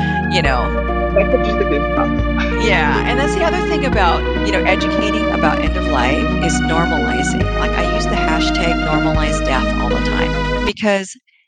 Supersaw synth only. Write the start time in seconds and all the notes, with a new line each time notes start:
Already playing: G#5
0.45 D5
0.77 D5
1.21 D5
2.18 D5
2.51 A#4
2.95 G#4
3.92 B4
4.25 B4
4.68 D5
5.66 D#5
5.99 D#5
6.42 F#5
7.40 D#5
7.73 D#5
8.16 F5
9.14 D#5
9.47 D#5
9.90 B4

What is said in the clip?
you know, that gives you the goosebumps. Yeah. And that's the other thing about, you know, educating about end of life is normalizing. Like I use the hashtag normalize death all the time because